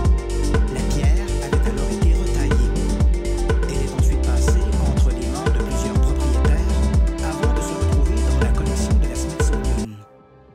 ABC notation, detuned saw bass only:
X:1
M:4/4
L:1/16
Q:"Swing 16ths" 1/4=122
K:Cmix
V:1 name="Detuned saw bass" clef=bass
G,,,6- G,,, z3 G,,, z3 F,,, z | G,,,6- G,,, z3 G,,, F,,, z2 G,,, z | C,,6- C,, z3 C,, z3 B,,, z | C,,6- C,, z3 C,, z4 E,, |
C,,6- C,, z3 C,, z3 B,,, z |]